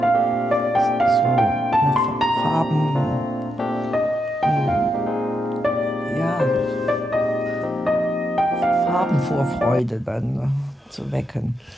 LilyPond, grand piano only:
\new Staff \with { instrumentName = "Grand piano" } { \time 4/4 \key bes \major \tempo 4 = 122 f''4 d''8 g''8 f''8. g''8. a''8 | c'''8 bes''4. r2 | \key bes \mixolydian ees''4 g''8 f''2 d''8~ | d''4 c''4 d''8 ees''4 r8 |
ees''4 g''8 f''2 d''8 | }